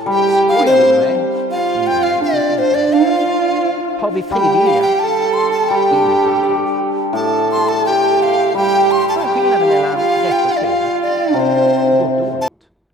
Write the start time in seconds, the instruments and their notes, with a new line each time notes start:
Already playing: hammered dulcimer A2
0.06 hammered dulcimer G3, horsehead fiddle G4
0.11 dizi G5
0.49 dizi F5
0.62 horsehead fiddle C4
0.66 dizi C5
1.51 horsehead fiddle F4, dizi F5
1.87 dizi G5
2.03 dizi F5
2.21 horsehead fiddle D4, dizi D5
2.58 dizi C5
2.74 dizi D5
2.93 horsehead fiddle F4, dizi F5
4.31 hammered dulcimer G3, horsehead fiddle G4, dizi G5
4.67 dizi F5
4.82 dizi G5
4.99 dizi A5
5.04 horsehead fiddle A4
5.33 dizi C6
5.52 dizi A5
5.69 hammered dulcimer G3, dizi G5
5.75 horsehead fiddle G4
5.91 hammered dulcimer D4
6.06 hammered dulcimer G4
6.25 hammered dulcimer A4
6.43 hammered dulcimer D5
7.13 hammered dulcimer A2, horsehead fiddle A4, dizi A5
7.51 dizi C6
7.69 dizi A5
7.86 horsehead fiddle G4, dizi G5
8.22 dizi F5
8.54 hammered dulcimer G3, horsehead fiddle G4, dizi G5
8.91 dizi C6
9.09 dizi A5
9.19 dizi A5
9.24 horsehead fiddle G4, dizi G5
9.61 dizi F5
9.96 horsehead fiddle F4, dizi F5
10.32 dizi G5
10.52 dizi F5
10.57 dizi D5
10.61 horsehead fiddle F4, dizi F5
11.02 dizi D5
11.34 hammered dulcimer C3, horsehead fiddle C4
11.40 dizi C5
12.41 dizi A5